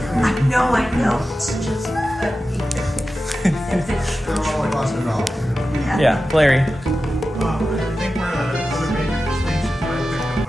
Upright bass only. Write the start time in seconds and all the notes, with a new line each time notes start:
0.00 F1
0.92 E1
1.29 G#1
1.48 A1
2.41 B1
2.96 F1
3.89 E1
4.26 G#1
4.45 A1
5.38 B1
5.93 F1
6.85 E1
7.22 G#1
7.41 A1
8.33 B1
8.89 F1
9.81 E1
10.37 A1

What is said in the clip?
I know, I know, it's just, uh, that the They're all went about the dollar, you know. Yeah. Yeah, Larry. Uh, I I think one of the other major distinctions that I picked up in